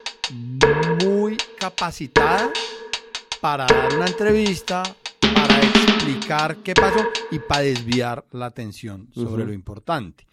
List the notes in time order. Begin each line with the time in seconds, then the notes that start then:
0.06 closed hi-hat
0.24 closed hi-hat
0.61 kick, cross-stick, closed hi-hat
0.83 closed hi-hat
1.00 closed hi-hat
1.39 closed hi-hat
1.61 closed hi-hat
1.78 closed hi-hat
2.16 kick, cross-stick, closed hi-hat
2.38 closed hi-hat
2.55 open hi-hat
2.93 closed hi-hat
3.15 closed hi-hat
3.32 closed hi-hat
3.68 kick, cross-stick, closed hi-hat
3.90 closed hi-hat
4.07 closed hi-hat
4.29 kick
4.46 closed hi-hat
4.68 closed hi-hat
4.85 closed hi-hat
5.06 closed hi-hat
5.22 kick, snare, closed hi-hat
5.36 snare
5.45 closed hi-hat
5.50 snare
5.62 snare, open hi-hat
5.75 snare
5.83 closed hi-hat
5.88 snare
6.00 closed hi-hat
6.22 closed hi-hat
6.39 closed hi-hat
6.76 kick, cross-stick, closed hi-hat
6.98 closed hi-hat
7.15 closed hi-hat
7.54 closed hi-hat
7.76 closed hi-hat
7.92 closed hi-hat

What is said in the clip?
muy capacitada para dar una entrevista, para explicar qué pasó y para desviar la atención sobre lo importante.